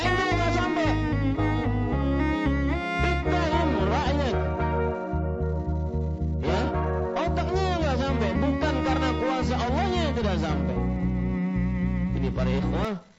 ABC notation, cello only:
X:1
M:4/4
L:1/8
Q:1/4=112
K:Ebm
V:1 name="Cello"
G F E2 D E C D | E D F2 E3 z | z8 | z6 B, D |
E3 C B,2 A, G,- | G,6 ^F,2 |]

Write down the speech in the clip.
ente nggak sampai. Ittahim rakyat. Ya, otaknya yang nggak sampai, bukan karena kuasa Allahnya yang tidak sampai. Ini para ikhwah